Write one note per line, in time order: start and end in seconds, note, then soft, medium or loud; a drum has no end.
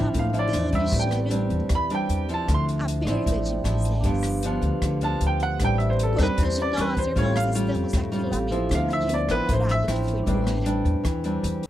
0.00 0.12 D3 medium
0.00 0.31 F3 medium
0.00 0.31 C4 medium
0.00 0.31 D4 medium
0.00 0.32 E4 medium
0.00 0.33 C5 medium
0.00 0.34 E5 medium
0.14 0.51 A1 medium
0.14 0.90 A2 medium
0.14 kick medium
0.14 closed hi-hat soft
0.19 0.36 F5 medium
0.33 0.69 F3 medium
0.33 0.69 C4 soft
0.33 0.92 D4 soft
0.33 0.70 E4 medium
0.33 0.93 C5 soft
0.33 0.93 E5 soft
0.33 closed hi-hat soft
0.39 0.73 D5 medium
0.53 0.90 E2 medium
0.53 cross-stick medium
0.53 closed hi-hat soft
0.72 1.29 G3 medium
0.72 1.29 C4 medium
0.72 1.30 D4 medium
0.72 0.93 E5 medium
0.72 kick medium
0.72 closed hi-hat soft
0.88 1.68 A2 medium
0.88 2.43 C4 soft
0.88 2.44 G4 soft
0.88 closed hi-hat soft
0.92 1.47 A1 medium
0.92 2.45 B4 soft
0.92 2.46 D5 medium
0.92 kick medium
1.00 1.15 G5 medium
1.11 cross-stick medium
1.11 closed hi-hat soft
1.30 1.70 G3 medium
1.30 1.70 C4 medium
1.30 1.70 D4 medium
1.30 closed hi-hat soft
1.50 1.60 E2 medium
1.50 closed hi-hat soft
1.69 2.07 E2 medium
1.69 2.46 E3 medium
1.69 kick medium
1.69 cross-stick medium
1.69 closed hi-hat soft
1.75 1.92 B5 loud
1.90 2.26 G3 medium
1.90 2.26 C4 medium
1.90 2.26 D4 medium
1.90 closed hi-hat soft
1.95 2.29 G5 medium
2.09 2.45 E2 medium
2.09 closed hi-hat soft
2.29 3.03 F3 medium
2.29 3.04 C4 medium
2.29 3.04 E4 medium
2.29 closed hi-hat soft
2.34 2.50 A5 medium
2.45 3.03 D2 loud
2.45 3.24 D3 medium
2.45 3.99 D4 soft
2.45 kick medium
2.45 cross-stick medium
2.45 closed hi-hat soft
2.49 4.01 C5 soft
2.49 3.24 E5 medium
2.54 2.64 C6 medium
2.69 closed hi-hat soft
2.88 closed hi-hat soft
3.05 3.15 A1 medium
3.05 3.62 F3 medium
3.05 3.63 C4 medium
3.05 3.63 E4 medium
3.05 3.24 D5 medium
3.05 cross-stick medium
3.05 closed hi-hat soft
3.26 3.63 A1 medium
3.26 4.02 A2 medium
3.26 3.44 E5 medium
3.26 kick medium
3.26 closed hi-hat soft
3.46 3.64 G5 soft
3.46 closed hi-hat soft
3.64 4.01 A1 medium
3.64 3.90 F3 medium
3.64 3.90 C4 medium
3.64 3.90 E4 medium
3.64 3.83 A5 medium
3.64 cross-stick medium
3.64 closed hi-hat soft
3.84 4.02 A5 medium
3.84 closed hi-hat soft
4.00 4.58 G1 medium
4.00 4.40 F3 medium
4.00 5.55 D4 medium
4.00 5.56 G4 medium
4.00 5.57 B4 medium
4.00 kick medium
4.00 closed hi-hat soft
4.05 4.80 G2 medium
4.05 4.40 B3 medium
4.05 4.40 D4 medium
4.05 5.58 F5 medium
4.23 cross-stick medium
4.23 closed hi-hat soft
4.43 4.99 F3 medium
4.43 4.99 B3 medium
4.43 4.99 D4 medium
4.43 closed hi-hat soft
4.61 4.71 D2 loud
4.61 closed hi-hat soft
4.82 5.18 D2 medium
4.82 5.58 D3 medium
4.82 kick medium
4.82 cross-stick medium
4.82 closed hi-hat soft
5.01 5.57 F3 medium
5.01 5.57 B3 medium
5.01 5.57 D4 medium
5.01 5.22 A5 medium
5.01 closed hi-hat soft
5.21 5.57 D2 medium
5.21 closed hi-hat soft
5.27 5.43 G5 medium
5.40 5.60 F#5 medium
5.40 closed hi-hat soft
5.57 6.14 A1 loud
5.57 7.11 C4 soft
5.57 7.12 G4 soft
5.57 kick medium
5.57 cross-stick medium
5.57 closed hi-hat soft
5.61 6.36 A2 medium
5.61 6.16 G3 medium
5.61 6.16 C4 medium
5.61 6.16 D4 medium
5.61 7.13 B4 soft
5.61 7.14 D5 medium
5.61 5.75 G5 loud
5.78 5.88 E5 medium
5.78 closed hi-hat soft
5.90 6.00 C5 medium
5.99 6.20 A4 medium
5.99 closed hi-hat soft
6.19 6.27 E2 medium
6.19 6.74 G3 medium
6.19 6.74 C4 medium
6.19 6.74 D4 medium
6.19 kick medium
6.19 cross-stick medium
6.19 closed hi-hat soft
6.23 6.39 B4 medium
6.37 6.74 E2 medium
6.37 7.13 E3 medium
6.37 kick medium
6.37 closed hi-hat soft
6.43 6.59 C5 medium
6.58 closed hi-hat soft
6.62 6.78 D5 medium
6.77 7.13 E2 medium
6.77 7.02 G3 medium
6.77 7.02 C4 medium
6.77 7.02 D4 medium
6.77 6.98 B4 medium
6.77 cross-stick medium
6.77 closed hi-hat soft
6.97 7.16 C5 medium
6.97 kick medium
6.97 closed hi-hat soft
7.13 7.70 A1 medium
7.13 7.91 A2 medium
7.13 7.51 G3 medium
7.13 8.28 C#4 soft
7.13 7.51 C#4 medium
7.13 7.52 F4 medium
7.13 8.30 G4 soft
7.13 8.30 A4 soft
7.13 kick medium
7.13 closed hi-hat soft
7.19 7.36 C#5 medium
7.19 8.31 F5 medium
7.36 7.48 F5 loud
7.36 cross-stick medium
7.36 closed hi-hat soft
7.55 8.10 G3 medium
7.55 8.10 C#4 medium
7.55 8.10 F4 medium
7.55 closed hi-hat soft
7.74 7.83 F2 medium
7.74 closed hi-hat soft
7.93 8.30 F2 medium
7.93 8.30 A2 medium
7.93 kick medium
7.93 cross-stick medium
7.93 closed hi-hat soft
8.12 8.48 G3 medium
8.12 8.48 C#4 medium
8.12 8.48 F4 medium
8.12 closed hi-hat soft
8.31 8.68 A1 medium
8.31 8.70 G4 medium
8.31 8.71 A4 medium
8.31 8.71 F5 medium
8.31 closed hi-hat soft
8.51 9.26 F3 medium
8.51 9.26 C4 medium
8.51 9.26 E4 medium
8.51 closed hi-hat soft
8.67 9.47 D3 medium
8.67 10.22 D4 medium
8.67 kick medium
8.71 9.25 D2 loud
8.71 10.24 C5 soft
8.71 10.25 E5 medium
8.71 8.92 F5 medium
8.71 cross-stick medium
8.71 closed hi-hat soft
8.90 9.11 E5 loud
8.90 closed hi-hat soft
9.09 closed hi-hat soft
9.14 9.31 D5 medium
9.29 9.38 A1 medium
9.29 9.85 F3 medium
9.29 9.85 C4 medium
9.29 9.85 E4 medium
9.29 9.49 B4 medium
9.29 cross-stick medium
9.29 closed hi-hat soft
9.49 9.85 A1 medium
9.49 10.25 A2 medium
9.49 kick medium
9.49 closed hi-hat soft
9.53 9.70 C5 medium
9.69 9.82 E5 loud
9.69 closed hi-hat soft
9.87 10.24 A1 medium
9.87 10.24 F3 medium
9.87 10.24 C4 medium
9.87 10.24 E4 medium
9.87 cross-stick medium
9.87 closed hi-hat soft
10.08 closed hi-hat soft
10.23 10.81 A1 loud
10.23 11.03 A2 medium
10.23 10.52 G3 medium
10.23 11.58 D4 medium
10.23 11.60 B4 medium
10.23 kick medium
10.23 closed hi-hat soft
10.27 10.52 C4 medium
10.27 10.52 D4 medium
10.27 11.61 C5 medium
10.27 11.62 G5 medium
10.47 cross-stick medium
10.47 closed hi-hat soft
10.65 11.04 G3 medium
10.65 11.04 C4 medium
10.65 11.04 D4 medium
10.65 closed hi-hat soft
10.85 10.94 E2 medium
10.85 closed hi-hat soft
11.03 11.41 E2 medium
11.03 11.66 E3 medium
11.03 kick medium
11.03 cross-stick medium
11.03 closed hi-hat soft
11.24 11.66 G3 medium
11.24 11.66 C4 medium
11.24 11.66 D4 medium
11.24 closed hi-hat soft
11.43 11.66 E2 loud
11.43 closed hi-hat soft
11.62 11.66 D4 soft
11.62 closed hi-hat soft